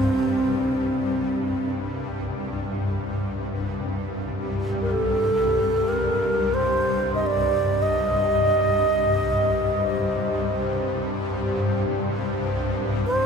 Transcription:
Already playing: ambient pad C2 G2, alto flute C4
3.74 ambient pad C2 G2
4.18 glass harmonica G4
4.82 alto flute A#4
4.92 alto flute A4
5.88 alto flute A#4
6.54 alto flute C5
7.15 alto flute D#5
7.27 alto flute D5
7.82 alto flute D#5
9.56 glass harmonica C5
13.07 alto flute C5

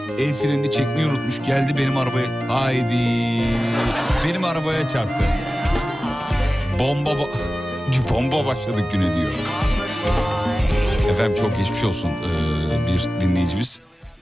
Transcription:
Already playing: nylon-string guitar G#2 C4 D#4, violin D#5
0.08 nylon-string guitar G#3, violin C5
0.40 nylon-string guitar G#4
0.74 nylon-string guitar A#2, violin D5
1.08 nylon-string guitar D4, violin D5
1.41 nylon-string guitar F3, violin F5
1.75 nylon-string guitar A#3, violin D5
2.07 nylon-string guitar A#2
2.41 nylon-string guitar D4, violin F5
2.73 nylon-string guitar F3, violin F5
3.06 nylon-string guitar A#4
3.38 nylon-string guitar C3, violin D5
3.73 nylon-string guitar D4
4.05 nylon-string guitar D#3, violin C5
4.38 nylon-string guitar C4
4.43 violin D#5
4.72 nylon-string guitar C3
5.06 nylon-string guitar D4, violin F5
5.39 nylon-string guitar D#3, violin F5
5.72 nylon-string guitar F4
5.89 nylon-string guitar G4
6.07 nylon-string guitar F2, violin D5
6.39 nylon-string guitar C4
6.72 nylon-string guitar F3, violin C5
7.05 nylon-string guitar G#3, violin D#5
7.39 nylon-string guitar F2
7.72 nylon-string guitar C4
8.05 nylon-string guitar F3, violin C5
8.37 nylon-string guitar G#2
8.72 nylon-string guitar G#2, violin D#5
9.03 nylon-string guitar D#4
9.37 nylon-string guitar G#3, violin D5
9.71 nylon-string guitar C4
10.03 nylon-string guitar G#2, violin C5
10.37 nylon-string guitar D#4
10.70 nylon-string guitar G#3, violin C5
11.03 nylon-string guitar G#4
11.37 nylon-string guitar A#2, violin D5
11.53 violin A#4
11.69 nylon-string guitar D4
11.87 violin D5
12.03 nylon-string guitar F3, violin D5
12.37 nylon-string guitar A#3
12.69 nylon-string guitar A#2, violin D5
13.03 nylon-string guitar D4
13.35 nylon-string guitar F3

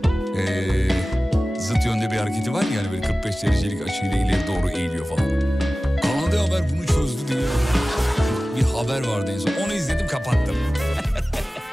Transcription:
0.03 fm bass E1, fm electric piano G#3 B3 E4 F#4 B4, lead electric guitar B4, kick, closed hi-hat
0.27 closed hi-hat
0.47 lead electric guitar D#5, closed hi-hat
0.69 fm bass B1, closed hi-hat
0.90 lead electric guitar E5, snare, closed hi-hat
1.12 fm bass B1, closed hi-hat
1.31 fm electric piano A3 D4 E4 F#4 C#5, kick, closed hi-hat
1.55 closed hi-hat
1.75 lead electric guitar F#5, kick, closed hi-hat
1.98 closed hi-hat
2.18 closed hi-hat
2.41 closed hi-hat
2.62 snare, closed hi-hat
2.84 closed hi-hat
3.03 fm bass D1, lead electric guitar E5, closed hi-hat
3.27 closed hi-hat
3.45 fm bass B1, fm electric piano A3 C#4 D#4 G#4 B4, lead electric guitar D#5, kick, closed hi-hat
3.70 closed hi-hat
3.89 lead electric guitar F#5, closed hi-hat
4.12 fm bass A1, closed hi-hat
4.32 lead electric guitar D#5, snare, closed hi-hat
4.55 fm bass F#1, closed hi-hat
4.75 lead electric guitar B4, closed hi-hat
4.98 closed hi-hat
5.17 fm bass C#2, fm electric piano G#3 C#4 D#4 E4 B4, lead electric guitar C#5, kick, closed hi-hat
5.41 closed hi-hat
5.61 lead electric guitar C#5, snare, closed hi-hat
5.84 fm bass C#2, closed hi-hat
5.98 lead electric guitar E5
6.03 lead electric guitar D#5, snare, closed hi-hat
6.26 fm bass E2, closed hi-hat
6.46 closed hi-hat
6.69 closed hi-hat
6.88 fm bass E1, fm electric piano G#3 D#4 E4 F#4 B4, lead electric guitar G#4, kick, closed hi-hat
7.12 closed hi-hat
7.32 lead electric guitar B4, closed hi-hat
7.55 fm bass B1, closed hi-hat
7.74 lead electric guitar G#4, snare, closed hi-hat
7.98 fm bass B1, closed hi-hat
8.17 fm electric piano A3 D4 E4 F#4 E5, lead electric guitar A4, kick, closed hi-hat
8.41 closed hi-hat
8.61 kick, closed hi-hat
8.84 closed hi-hat
9.03 lead electric guitar B4, closed hi-hat
9.27 closed hi-hat
9.47 lead electric guitar C#5, snare, closed hi-hat
9.69 closed hi-hat
9.89 fm bass D1, lead electric guitar D5, closed hi-hat
10.12 closed hi-hat
10.31 fm bass B1, fm electric piano A3 C#4 D#4 G#4 B4, lead electric guitar D#5, kick, closed hi-hat
10.55 closed hi-hat
10.75 lead electric guitar C#5, closed hi-hat

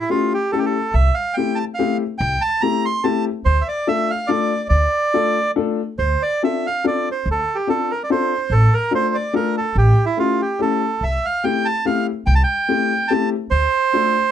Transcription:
0.09 upright piano A3 C#4 E4 G4, bandoneon F4
0.34 bandoneon G4
0.52 upright piano A3 C#4 E4 G4, bandoneon A4
0.59 bandoneon G4
0.66 bandoneon A4
0.94 upright bass C2, bandoneon E5
1.14 bandoneon F5
1.34 upright piano A3 C4 E4 G4, bandoneon G5
1.55 bandoneon A5
1.74 bandoneon F5
1.79 upright piano A3 C4 E4 G4
2.18 upright bass C2, bandoneon G5
2.41 bandoneon A5
2.61 upright piano A3 C4 E4 G4, bandoneon A#5
2.85 bandoneon C6
3.04 upright piano A3 C4 E4 G4, bandoneon A5
3.45 upright bass D2, bandoneon C5
3.61 bandoneon E5
3.68 bandoneon D5
3.87 upright piano A3 D4 F4 A4, bandoneon E5
4.10 bandoneon F5
4.27 upright piano A3 D4 F4 A4, bandoneon D5
4.69 upright bass D2, bandoneon D5
5.14 upright piano A3 D4 F4 A4
5.56 upright piano A3 D4 F4 A4
5.99 upright bass D2, bandoneon C5
6.22 bandoneon D5
6.43 upright piano C4 D4 F4 A4, bandoneon E5
6.67 bandoneon F5
6.84 upright piano C4 D4 F4 A4, bandoneon D5
7.11 bandoneon C5
7.26 upright bass D2
7.31 bandoneon A4
7.55 bandoneon G4
7.67 upright piano C4 D4 F4 A4, bandoneon A4
7.91 bandoneon A#4
8.04 bandoneon D5
8.10 upright piano C4 D4 F4 A4, bandoneon C5
8.50 upright bass A1, bandoneon A4
8.74 bandoneon A#4
8.91 upright piano A3 D4 F4 A4, bandoneon C5
9.15 bandoneon D5
9.33 upright piano A3 D4 F4 A4, bandoneon A#4
9.57 bandoneon A4
9.75 upright bass A1, bandoneon G4
10.06 bandoneon E4
10.17 upright piano A3 C#4 E4 G4, bandoneon F4
10.42 bandoneon G4
10.59 upright piano A3 C#4 E4 G4, bandoneon A4
11.01 upright bass C2, bandoneon E5
11.25 bandoneon F5
11.44 upright piano A3 C4 E4 G4, bandoneon G5
11.65 bandoneon A5
11.85 upright piano A3 C4 E4 G4, bandoneon F5
12.26 upright bass C2, bandoneon G5
12.35 bandoneon A5
12.44 bandoneon G5
12.68 upright piano A3 C4 E4 G4
13.08 upright piano A3 C4 E4 G4, bandoneon A5
13.51 upright bass D2, bandoneon C5
13.93 upright piano A3 D4 F4 A4

